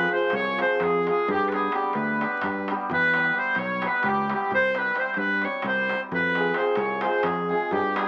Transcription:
Already playing: hammered dulcimer F3, clarinet B4
0.11 hammered dulcimer F3 G#3 C4 F4, clarinet C5, accordion C5
0.30 fingered electric bass C2, accordion C#5, darbuka tek
0.35 clarinet C#5
0.58 hammered dulcimer F3 G#3 C4 F4, clarinet C5, accordion C5, darbuka tek
0.70 darbuka tek
0.80 fingered electric bass F2, clarinet G#4, accordion G#4, darbuka tek, darbuka dum
0.95 darbuka tek
1.07 hammered dulcimer F3 G#3 C4 F4, clarinet G#4, accordion G#4, darbuka tek
1.28 fingered electric bass G2, clarinet G4, darbuka dum
1.32 accordion G4
1.40 darbuka tek
1.48 accordion B4, clarinet B4
1.52 hammered dulcimer G3 B3 D4 G4, accordion G#4, clarinet G#4, darbuka tek
1.63 darbuka tek
1.72 hammered dulcimer G3 B3 D4 G4, accordion G4, clarinet G4, darbuka tek
1.93 fingered electric bass D2, accordion B4, clarinet B4, darbuka tek
2.20 hammered dulcimer G3 B3 D4 G4, darbuka tek
2.32 darbuka tek
2.41 fingered electric bass G2, darbuka tek, darbuka dum
2.54 darbuka tek
2.68 hammered dulcimer G3 B3 D4 G4, darbuka tek
2.89 fingered electric bass E2, darbuka dum
2.93 clarinet B4, accordion B4
3.02 darbuka tek
3.14 hammered dulcimer G3 B3 E4 G4, darbuka tek
3.24 darbuka tek
3.33 hammered dulcimer G3 B3 E4 G4
3.38 clarinet C5, accordion C5
3.55 fingered electric bass B1, accordion C#5, darbuka tek
3.59 clarinet C#5
3.82 hammered dulcimer G3 B3 E4 G4, accordion B4, darbuka tek
3.88 clarinet B4, darbuka tek
4.03 fingered electric bass C#2, accordion G4, darbuka tek, darbuka dum
4.09 clarinet G4
4.16 darbuka tek
4.28 hammered dulcimer G3 B3 E4 G4, accordion G4, darbuka tek
4.35 clarinet G4
4.51 fingered electric bass C2, accordion C5, clarinet C5, darbuka dum
4.63 darbuka tek
4.74 hammered dulcimer G3 C4 E4 G4, darbuka tek
4.78 clarinet B4, accordion B4
4.85 darbuka tek
4.94 hammered dulcimer G3 C4 E4 G4, accordion C5, darbuka tek
5.00 clarinet C5
5.04 darbuka tek
5.14 fingered electric bass G2, clarinet B4, darbuka tek
5.18 accordion B4
5.28 darbuka tek
5.42 hammered dulcimer G3 C4 E4 G4, clarinet C#5, darbuka tek
5.46 accordion C#5
5.53 darbuka tek
5.62 fingered electric bass C2, darbuka tek
5.67 accordion C5, clarinet C5
5.77 darbuka tek
5.89 hammered dulcimer G3 C4 E4 G4, darbuka tek
6.01 darbuka tek
6.12 fingered electric bass F2, accordion B4, clarinet B4, darbuka dum
6.23 darbuka tek
6.35 hammered dulcimer G#3 C4 F4 G#4, darbuka tek
6.44 darbuka tek
6.54 hammered dulcimer G#3 C4 F4 G#4, accordion C5, clarinet C5, darbuka tek
6.75 fingered electric bass C2, accordion C#5, clarinet C#5, darbuka tek
7.01 hammered dulcimer G#3 C4 F4 G#4, clarinet C5, accordion C5, darbuka tek
7.13 darbuka tek
7.23 fingered electric bass F2, accordion G#4, clarinet G#4, darbuka tek, darbuka dum
7.37 darbuka tek
7.49 hammered dulcimer G#3 C4 F4 G#4, clarinet G#4, accordion G#4
7.71 fingered electric bass G2, accordion G4, clarinet G4, darbuka dum
7.84 darbuka tek
7.94 hammered dulcimer G3 B3 D4 G4, accordion G#4, clarinet G#4, darbuka tek

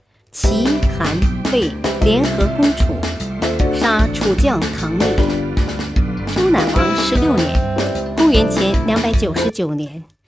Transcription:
0.42 slap bass C2, upright piano C3 G4 B4 C5 E5, french horn section G3 C4 E4, tonewheel organ G3 C4 G4, kick, closed hi-hat
0.66 snare, closed hi-hat
0.83 slap bass G1, kick, closed hi-hat
1.04 snare, closed hi-hat
1.22 slap bass B1, kick, closed hi-hat
1.45 slap bass C2, snare, closed hi-hat
1.62 slap bass D2, closed hi-hat
1.84 slap bass C#2, upright piano G4 B4 C5 E5, snare, closed hi-hat
2.01 slap bass C2, upright piano C3 F4 A4 C5 E5, tonewheel organ A3 F4, french horn section A3 C4 F4 E5, kick, closed hi-hat
2.24 snare, closed hi-hat
2.41 slap bass C2, kick, closed hi-hat
2.62 snare, closed hi-hat
2.80 slap bass E2, kick, closed hi-hat
3.03 snare, closed hi-hat
3.20 slap bass C2, closed hi-hat
3.42 slap bass D#2, upright piano F4 A4 C5 E5, snare, closed hi-hat
3.59 slap bass D2, upright piano D3 F#4 A4 C5 D5, tonewheel organ D3 A3 F#4, french horn section F#3 D4, kick, closed hi-hat
3.82 snare, closed hi-hat
3.99 slap bass A1, kick, closed hi-hat
4.21 snare, closed hi-hat
4.38 slap bass C2, kick, closed hi-hat
4.61 slap bass D2, snare, closed hi-hat
4.78 slap bass A1, closed hi-hat
5.00 slap bass G#1, upright piano F#4 A4 C5 D5, snare, closed hi-hat
5.17 slap bass G1, upright piano G2 F4 G4 B4 D5, french horn section F3 G3 B3, tonewheel organ G3 B3 F4, kick, snare
5.28 snare
5.57 slap bass D2, kick, snare
5.68 snare
5.79 snare
5.96 slap bass B1, kick
6.19 slap bass G1
6.27 snare
6.36 slap bass A1, snare
6.57 slap bass C#2, upright piano F4 G4 B4 F5, snare
6.67 snare
6.75 slap bass C2, upright piano C3 D4 G4 B4 C5, french horn section G3 C4 E5, tenor saxophone E4, kick, crash
6.80 upright piano E4
6.98 snare, closed hi-hat
7.15 slap bass E2, tenor saxophone B3, kick, closed hi-hat
7.37 tenor saxophone C4, snare, closed hi-hat
7.55 slap bass G2, kick, closed hi-hat
7.76 upright piano E4 G4 B4 C#5, snare, closed hi-hat
7.81 upright piano D5
7.95 slap bass C#2, closed hi-hat
8.17 snare, closed hi-hat
8.33 slap bass C2, upright piano C3 F3 E4 A4 C5, french horn section F3 A3 C4, tenor saxophone D4, kick, closed hi-hat
8.56 tenor saxophone E4, snare, closed hi-hat
8.74 slap bass D2, kick, closed hi-hat
8.96 slap bass E2, snare, closed hi-hat
9.13 slap bass F2, kick, closed hi-hat
9.36 upright piano E4 F4 G#4 C5, snare, closed hi-hat
9.41 upright piano A4

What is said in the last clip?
齐、韩、魏联合攻楚，杀楚将唐妹。周赧王十六年（公元前两百九十九年），